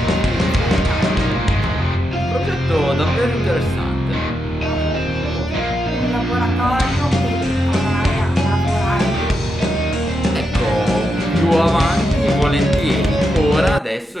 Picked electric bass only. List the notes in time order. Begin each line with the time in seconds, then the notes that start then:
Already playing: D#1
0.24 D#1
0.39 D#1
0.55 D#1
0.86 D#1
1.02 D#1
1.17 A#1
1.49 G#1
1.63 E1
1.78 F1
1.95 F1
2.10 F1
2.25 F2
2.41 F1
2.57 F1
2.72 F1
2.87 F1
3.03 F1
3.19 F1
3.35 F1
3.51 F1
3.66 F1
3.82 C2
3.98 C2
4.14 D#1
4.30 D#1
4.45 D#1
4.61 D#1
4.77 D#2
4.93 D#1
5.09 D#1
5.24 D#1
5.39 D#1
5.55 A#1
5.70 A#1
5.86 A#1
6.01 A#1
6.16 A#1
6.32 F2
6.49 F2
6.65 A#1
6.81 F1
6.95 F1
7.12 F1
7.27 F2
7.43 F1
7.58 F1
7.74 F1
7.89 F1
8.05 F1
8.20 F1
8.35 F1
8.52 F1
8.68 F1
8.83 C2
8.99 C2
9.15 D#1
9.30 D#1
9.46 D#1
9.62 D#1
9.77 D#2
9.93 D#1
10.08 D#1
10.23 D#1
10.40 D#1
10.56 A#1
10.72 A#1
10.88 A#1
11.04 A#1
11.18 A#1
11.34 F2
11.50 F2
11.64 C2
11.80 C#2
11.96 C#2
12.11 C#2
12.28 C#2
12.42 C#2
12.58 C#2
12.73 C#2
12.88 C#2
13.04 C#2
13.19 C#2
13.36 C#2
13.52 C#2
13.67 C#2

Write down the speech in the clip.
Confindustria e Camera di Commercio. Un progetto davvero interessante. Renato? Cosa? Un laboratorio per imparare a lavorare il legno. Ecco, più avanti volentieri. Ora adesso